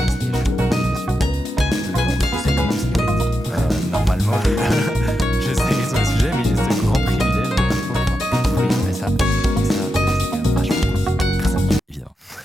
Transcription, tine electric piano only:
Already playing: F#3 B3 C#4 D#4 A#4
0.45 F#3 B3 C#4 D#4 G#4
0.52 A#4
1.20 G#3 B3 C#4 F4 A#4
1.27 B4
2.45 G#3 B3 C#4 E4 B4
2.52 F4
2.94 G#3 A#3 D#4 F4 A#4
4.44 G#3 A#3 D#4 F4 A#4
5.19 F#3 C#4 D#4 F4 A#4
6.45 F#3 C#4 D#4 F4 G#4
6.94 F#3 B3 C#4 D#4 A4
7.01 A#4
8.44 F#3 B3 C#4 D4 A#4
8.51 D#4
9.20 G#3 B3 C#4 F#4 A#4
9.44 G#3 B3 C#4 F#4 A#4
10.45 G#3 B3 C#4 F#4 A#4
11.19 F#3 A#3 C#4 F4 A#4
11.45 F3 F#3 A#3 C#4 A#4

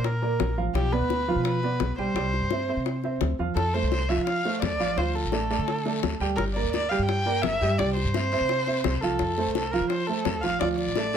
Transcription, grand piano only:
Already playing: A#3 A#4 D5
0.22 A#3 A#4 D5
0.58 F3 F4 F5
0.93 B3 B4 D5
1.28 F3 F4 F5
1.64 B3 B4 D5
1.98 G3 G4 G5
2.16 G3 G4 G5
2.51 C4 C5 E5
2.69 C4 C5 E5
3.04 C4 C5 E5
3.39 F3 F4 F5
3.75 A3 A4 C5
4.10 F3 F4 F5
4.45 A3 A4 C5
4.80 F3 F4 F5
4.98 F3 F4 F5
5.32 A3 A4 D5
5.50 A3 A4 D5
5.85 A3 A4 D5
6.21 G3 G4 G5
6.56 A#3 A#4 D5
6.91 G3 G4 G5
7.26 A#3 A#4 D5
7.61 G3 G4 G5
7.79 G3 G4 G5
8.14 C4 C5 E5
8.33 C4 C5 E5
8.67 C4 C5 E5
9.03 F3 F4 F5
9.38 A3 A4 C5
9.73 F3 F4 F5
10.09 A3 A4 C5
10.43 F3 F4 F5
10.61 F3 F4 F5
10.97 A3 A4 D5

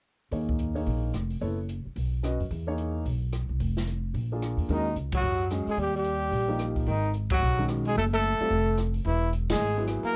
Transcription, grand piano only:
0.32 A#3 D#4 G#4 C#5
0.75 A#3 D#4 G#4 C#5
1.41 B3 E4 A4 C#5
2.23 C#4 F#4 B4 D#5
2.67 A#3 D#4 G#4 C#5
4.32 A#3 D4 F4 G#4
4.70 G#3 C#4 F#4 A#4
5.51 G#3 C#4 F#4 G#4
6.48 F3 A#3 D#4 G4
7.58 D#3 G#3 C#4 F#4
8.41 G3 C4 F4 A4
9.77 F#3 B3 E4 G#4

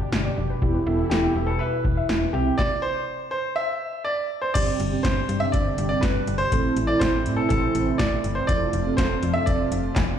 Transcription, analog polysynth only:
0.62 B3 E4 G4
0.86 B3 E4 A4
2.34 C4 E4 G4
4.55 C4 D4 G4
4.92 C4 D4 G4
5.41 C4 D4 G4
6.52 C4 E4 A4
6.89 C4 E4 A4
7.38 C4 E4 C5
8.49 C4 F4 A4
8.86 C4 F4 A4
9.35 C4 F4 A4

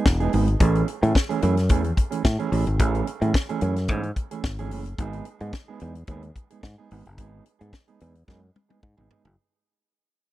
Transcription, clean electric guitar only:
0.07 muted clean electric guitar stroke
0.20 G#3 B3 D#4 G#4
0.33 G#3 B3 D#4 G#4
0.49 muted clean electric guitar stroke
0.61 E3 A3 C#4 G#4
0.88 muted clean electric guitar stroke
1.04 E3 A3 C#4 G#4
1.15 muted clean electric guitar stroke
1.29 E3 A3 C#4 G#4
1.42 E3 A3 C#4 G#4
1.58 muted clean electric guitar stroke
1.70 E3 A3 C#4 G#4
1.84 muted clean electric guitar stroke
1.97 muted clean electric guitar stroke
2.11 E3 A3 C#4 G#4
2.26 muted clean electric guitar stroke
2.39 E3 A3 C#4 G#4
2.51 E3 A3 C#4 G#4
2.66 muted clean electric guitar stroke
2.79 E3 A3 C#4 G#4
3.08 muted clean electric guitar stroke
3.22 E3 A3 C#4 G#4
3.35 muted clean electric guitar stroke
3.49 E3 A3 C#4 G#4
3.62 E3 A3 C#4 G#4
3.77 muted clean electric guitar stroke
3.89 E3 A3 C#4 G#4
4.04 muted clean electric guitar stroke
4.17 muted clean electric guitar stroke
4.31 E3 A3 C#4 G#4
4.59 E3 A3 C#4 G#4
4.72 E3 A3 C#4 G#4
4.87 muted clean electric guitar stroke
5.00 G#3 B3 D#4 G#4
5.27 muted clean electric guitar stroke
5.41 G#3 B3 D#4 G#4
5.56 muted clean electric guitar stroke
5.68 G#3 B3 D#4 G#4
5.81 G#3 B3 D#4 G#4
5.96 muted clean electric guitar stroke
6.09 G#3 B3 D#4 G#4
6.24 muted clean electric guitar stroke
6.36 muted clean electric guitar stroke
6.51 G#3 B3 D#4 G#4
6.78 G#3 B3 D#4 G#4
6.91 G#3 B3 D#4 G#4
7.06 muted clean electric guitar stroke
7.18 G#3 B3 D#4 G#4
7.59 G#3 B3 D#4 G#4
7.74 muted clean electric guitar stroke
7.88 G#3 B3 D#4 G#4
8.01 G#3 B3 D#4 G#4
8.28 G#3 B3 D#4 G#4
8.42 muted clean electric guitar stroke
8.55 muted clean electric guitar stroke
8.69 G#3 B3 D#4 G#4
8.82 muted clean electric guitar stroke
8.97 G#3 B3 D#4 G#4
9.10 G#3 B3 D#4 G#4
9.25 muted clean electric guitar stroke

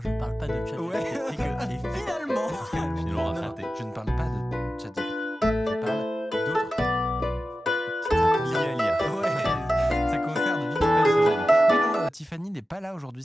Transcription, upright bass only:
0.05 A1
1.38 B1
2.73 E2
4.07 B1
5.44 A1
6.79 B1
8.12 E2
9.46 B1
10.80 E2

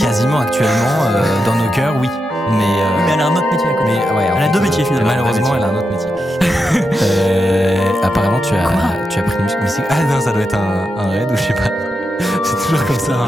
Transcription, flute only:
0.08 G#5
0.64 F5
1.20 A#5
1.75 G#5
2.30 A#5
3.96 G5
4.53 G#5
7.78 C6
8.33 A#5
8.89 G#5
9.45 F5
9.73 G#5
10.01 A#5
10.56 G#5
12.24 D6
12.82 C6

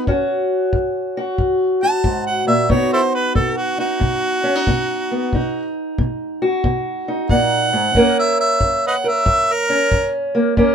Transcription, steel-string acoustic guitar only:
Already playing: F#4
0.07 F#2 C#4 F#4
0.73 F#2
1.17 F#4
1.39 F#2
1.83 F#4
2.04 G#2
2.47 A#2
2.69 B2 B3 D#4 F#4
3.35 B2
3.78 D#4
4.00 B2
4.44 C#4
4.55 D#4
4.67 B2
5.11 B3
5.33 B2 D#4
5.98 B2
6.42 F#4
6.64 B2
7.08 D#4
7.30 A#2
7.73 G#2
7.95 F#2 A#3 C#4 A#4
8.61 F#2
9.04 A#4
9.26 F#2
9.70 C#4
9.92 F#2
10.35 A#3
10.57 F#2 A#3 C#4 A#4

